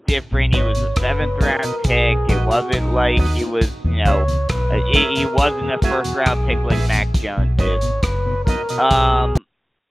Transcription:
0.08 kick, closed hi-hat
0.31 B1 B2
0.53 G#1 F#3 B3 D#4 F#4 B4 C#5 D#5, kick, closed hi-hat
0.75 B2, closed hi-hat
0.96 F#1 B4, kick, cross-stick, closed hi-hat
1.20 B2
1.41 F#3 B3 D#4 F#4 A#4 B4 D#5, kick, closed hi-hat
1.63 B2 F#4 B4 D#5, closed hi-hat
1.84 B1 G#4, kick, closed hi-hat
2.08 B2
2.29 A#1 F#3 B3 D#4 F#4 B4 D#5, kick, closed hi-hat
2.51 B2, closed hi-hat
2.72 B1 D#4, kick, cross-stick, closed hi-hat
2.96 B2, muted clean electric guitar stroke
3.17 D#2 F#3 B3 D#4 F#4 B4 D#5, kick, open hi-hat
3.39 B3 D#4, closed hi-hat
3.61 kick, closed hi-hat
3.84 E2 B2
4.05 C#2 G#3 B3 E4 G#4 B4 C#5 E5, kick, closed hi-hat
4.27 E2 B2, closed hi-hat
4.49 B1 B4, kick, cross-stick, closed hi-hat
4.72 E2 B2
4.94 G#3 B3 E4 G#4 A#4 B4 E5, kick, closed hi-hat
5.15 E2 B2 G#4 B4 E5, closed hi-hat
5.38 G#4, kick, closed hi-hat
5.60 E2 B2
5.82 G#3 B3 E4 F#4 G#4 B4 E5, kick, closed hi-hat
6.04 E2 B2, closed hi-hat
6.26 B1 G#4, kick, cross-stick, closed hi-hat
6.47 E2 B2
6.70 A#1 G#3 B3 E4 G#4 B4 E5, kick, open hi-hat
6.92 E2 B2, muted clean electric guitar stroke, closed hi-hat
7.14 kick, closed hi-hat
7.37 B1 B2
7.59 G#1 F#3 B3 D#4 F#4 B4 C#5 D#5, kick, closed hi-hat
7.81 B2, closed hi-hat
8.03 F#1 B4, kick, cross-stick, closed hi-hat
8.26 B2
8.45 F#3 B3 D#4 F#4 A#4 B4 D#5, kick, closed hi-hat
8.69 B2 F#4 B4 D#5, closed hi-hat
8.89 B1 G#4, kick, closed hi-hat
9.13 B2

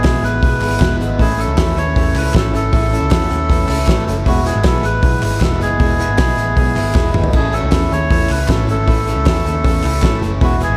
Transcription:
Already playing: E2 E3 G#3 B3 G#4
0.03 B1 E3 G#3 B3 E4 G#4, kick, snare, clap, hi-hat pedal, open hi-hat
0.23 A1 E3 G#3 B3 E4 B4, hi-hat pedal, open hi-hat
0.41 B1 E2 B2 E3 G#3 B3 E4 G#4, kick, hi-hat pedal, open hi-hat
0.60 G#1 E3 G#3 B3 E4, clap, hi-hat pedal, open hi-hat
0.79 E1 E3 G#3 B3 E4 B4, kick, snare, clap, hi-hat pedal, open hi-hat
1.00 G#1 E3 G#3 B3 E4, hi-hat pedal, open hi-hat
1.18 A1 A2 E3 A3 C#4 E4 G#4 A4, kick, hi-hat pedal, open hi-hat
1.37 A3 C#4 E4 A4, hi-hat pedal, open hi-hat
1.41 A3
1.48 C#2
1.57 E2 E3 A3 C#4 E4 B4, kick, snare, clap, hi-hat pedal, open hi-hat
1.76 D#2 A3 C#4 E4 C#5, hi-hat pedal, open hi-hat
1.95 E2 A2 E3 A3 C#4 E4 A4, kick, hi-hat pedal, open hi-hat
2.15 C#2 A3 C#4 E4 B4, clap, hi-hat pedal, open hi-hat
2.33 A1 E3 A3 C#4 E4 A4, kick, snare, clap, hi-hat pedal, open hi-hat
2.37 A4
2.52 G#1 A3 C#4 E4 A4, hi-hat pedal, open hi-hat
2.71 A1 A2 E3 A3 C#4 E4 G#4, kick, hi-hat pedal, open hi-hat
2.91 A3 C#4 E4 A4, hi-hat pedal, open hi-hat
3.01 C#2
3.10 E2 E3 A3 C#4 E4 F#4, kick, snare, clap, hi-hat pedal, open hi-hat
3.29 D#2 A3 C#4 E4, hi-hat pedal, open hi-hat
3.49 E2 A2 E3 A3 C#4 E4 A4, kick, hi-hat pedal, open hi-hat
3.69 C#2 A3 C#4 E4, clap, hi-hat pedal, open hi-hat
3.87 A1 E3 A3 C#4 E4 A4, kick, snare, clap, hi-hat pedal, open hi-hat
4.07 F#1 A3 C#4 E4, hi-hat pedal, open hi-hat
4.25 E1 E2 B2 E3 G#3 B3 E4 F#4 G#4, kick, hi-hat pedal, open hi-hat
4.44 E3 G#3 B3 E4 F#4 G#4, hi-hat pedal, open hi-hat
4.56 G#1
4.64 B1 E3 G#3 B3 E4 G#4 A4, kick, snare, clap, hi-hat pedal, open hi-hat
4.83 A1 E3 G#3 B3 E4 B4, hi-hat pedal, open hi-hat
5.02 B1 E2 B2 E3 G#3 B3 E4 G#4, kick, hi-hat pedal, open hi-hat
5.22 G#1 E3 G#3 B3 E4 B4, clap, hi-hat pedal, open hi-hat
5.40 E1 E3 G#3 B3 E4 A4 B4, kick, snare, clap, hi-hat pedal, open hi-hat
5.60 F#1 E3 G#3 B3 E4 G#4, hi-hat pedal, open hi-hat
5.78 E1 E2 B2 E3 G#3 B3 E4 G#4, kick, hi-hat pedal, open hi-hat
5.98 G#3 B3 E4 G#4, hi-hat pedal, open hi-hat
6.02 E3 G#3
6.09 G#1
6.17 B1 E3 G#3 B3 E4 B4, kick, snare, clap, hi-hat pedal, open hi-hat
6.37 A1 E3 G#3 B3 E4, hi-hat pedal, open hi-hat
6.55 B1 E2 B2 E3 G#3 B3 E4 G#4, kick, hi-hat pedal, open hi-hat
6.76 G#1 E3 G#3 B3 E4, clap, hi-hat pedal, open hi-hat
6.93 E1 E3 G#3 B3 E4 G#4, kick, snare, clap
7.14 G#1 E3 G#3 B3 E4, mid tom
7.24 floor tom
7.32 A1 A2 E3 A3 C#4 E4 G#4 A4, kick, crash
7.51 A3 C#4 E4 F#4 A4, hi-hat pedal, open hi-hat
7.55 A3
7.63 C#2
7.70 E2 E3 A3 C#4 E4 G#4, kick, snare, clap, hi-hat pedal, open hi-hat
7.91 D#2 A3 C#4 E4 C#5, hi-hat pedal, open hi-hat
8.09 E2 A2 E3 A3 C#4 E4 A4, kick, hi-hat pedal, open hi-hat
8.29 C#2 A3 C#4 E4 B4, clap, hi-hat pedal, open hi-hat
8.48 A1 E3 A3 C#4 E4 A4, kick, snare, clap, hi-hat pedal, open hi-hat
8.52 E4
8.68 G#1 A3 C#4 E4 A4, hi-hat pedal, open hi-hat
8.86 A1 A2 E3 A3 C#4 E4 B4, kick, hi-hat pedal, open hi-hat
9.06 A3 C#4 E4 A4, hi-hat pedal, open hi-hat
9.10 A3
9.16 C#2
9.25 E2 E3 A3 C#4 E4 A4, kick, snare, clap, hi-hat pedal, open hi-hat
9.29 E4
9.45 D#2 C#4 E4, hi-hat pedal, open hi-hat
9.49 A3
9.63 E2 A2 E3 A3 C#4 E4 A4, kick, hi-hat pedal, open hi-hat
9.83 C#2 A3 C#4 E4, clap, hi-hat pedal, open hi-hat
10.02 A1 E3 A3 C#4 E4 A4, kick, snare, clap, hi-hat pedal, open hi-hat
10.22 F#1 A3 C#4 E4, hi-hat pedal, open hi-hat
10.41 E1 E2 B2 E3 G#3 B3 E4 F#4 G#4, kick, hi-hat pedal, open hi-hat
10.60 E3 G#3 B3 E4 G#4, hi-hat pedal, open hi-hat
10.70 G#1

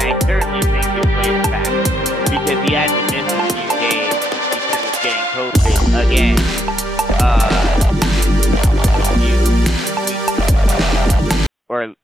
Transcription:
Already playing: G3 G4 A#4 D5, riser
0.00 C4 C5, closed hi-hat
0.11 low woodblock
0.21 kick, closed hi-hat
0.41 G3 G4, closed hi-hat, low woodblock
0.62 kick, closed hi-hat
0.83 closed hi-hat
1.03 G3 G4, kick
1.24 closed hi-hat
1.44 kick, closed hi-hat, low woodblock
1.65 C4 C5, closed hi-hat
1.85 kick, closed hi-hat
2.06 closed hi-hat
2.26 G4 C5 G5, kick, closed hi-hat
2.37 low woodblock
2.47 closed hi-hat
2.67 D4 D5, kick
2.88 closed hi-hat
3.09 kick, closed hi-hat
3.29 F4 F5, closed hi-hat
3.39 low woodblock
3.50 kick, closed hi-hat
3.70 D4 D5, closed hi-hat, low woodblock
3.91 kick, closed hi-hat
4.11 kick, closed hi-hat
4.22 closed hi-hat
4.32 D4 D5, kick
4.52 kick, closed hi-hat
4.73 kick, closed hi-hat, low woodblock
4.83 kick
4.94 F4 F5, kick, closed hi-hat
5.04 kick
5.55 G1 G3 G4 A#4 D5, kick, closed hi-hat, crash, sub drop
5.65 low woodblock
5.76 closed hi-hat
5.86 A#1
6.17 closed hi-hat
6.37 snare, closed hi-hat
6.58 closed hi-hat
6.68 low woodblock
6.78 closed hi-hat
6.99 closed hi-hat, low woodblock
7.09 F1
7.20 kick, closed hi-hat
7.40 closed hi-hat
7.50 snare
7.81 kick, closed hi-hat
7.92 G1
8.02 snare, closed hi-hat, low woodblock
8.22 closed hi-hat
8.43 closed hi-hat
8.53 G1
8.63 kick, closed hi-hat
8.84 G1, kick, closed hi-hat
8.94 low woodblock
9.05 closed hi-hat
9.15 A#1
9.46 closed hi-hat
9.66 snare, closed hi-hat
9.87 closed hi-hat
9.97 low woodblock
10.07 closed hi-hat
10.28 closed hi-hat, low woodblock
10.38 F1
10.48 kick, closed hi-hat
10.69 closed hi-hat
10.79 snare
11.10 kick, closed hi-hat
11.20 G1
11.31 snare, closed hi-hat, low woodblock

